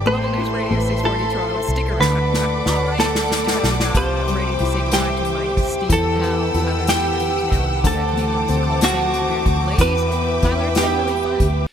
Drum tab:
HH |------------|------------|x-x-x-x-x-x-|x-x-x-x-x-x-|
SD |------------|o-o-o-oooooo|------o-----|------o-----|
BD |------------|------------|o---------o-|o---------o-|

HH |x-x-x-x-x-x-|x-x-x-x-x-x-|
SD |------o-----|------o-----|
BD |o---------o-|o---o-----o-|